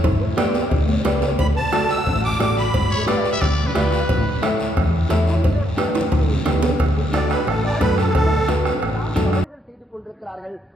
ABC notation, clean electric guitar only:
X:1
M:4/4
L:1/8
Q:1/4=178
K:D
V:1 name="Clean electric guitar"
z2 [GBd] z3 [GBd] z | z2 [FAd] z3 [FAd] z | z2 [GBd] z3 [GBd] z | z2 [EAc] z3 [EAc] z |
z2 [DGB] z3 [DGB] z | z2 [DFA] z3 [DFA] z | z2 [DFB] z3 [DFA] z |]